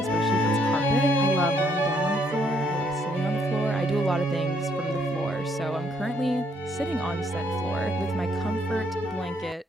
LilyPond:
<<
  \new Staff \with { instrumentName = "Violin" } { \time 4/4 \key fis \minor \tempo 4 = 76 a''4 gis''4 fis''16 gis''16 a''16 b''16 a''4 | d''4 cis''2 eis''4 | fis''4 gis''4 a''4. b''8 | }
  \new Staff \with { instrumentName = "Viola" } { \time 4/4 \key fis \minor a'8 b'8 cis''4 d''4 a'8 b'8 | cis''2.~ cis''8 r8 | a'4 b'8 cis''8 a'2 | }
  \new Staff \with { instrumentName = "Violin" } { \time 4/4 \key fis \minor cis'2 fis'4 fis'4 | fis'4 gis'8 fis'8 eis'8 a'8 gis'8 a'8 | a'16 fis'16 a'16 fis'16 a'16 fis'16 a'16 fis'16 a'16 fis'16 a'16 fis'16 a'16 fis'16 a'16 fis'16 | }
  \new Staff \with { instrumentName = "Cello" } { \clef bass \time 4/4 \key fis \minor a,4 cis4 d2 | cis2 cis4.~ cis16 r16 | fis,1 | }
>>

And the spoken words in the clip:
especially if it's carpet. I love lying down on the floor, I love sitting on the floor. I do a lot of things from the floor. So I'm currently sitting on said floor with my comfort blanket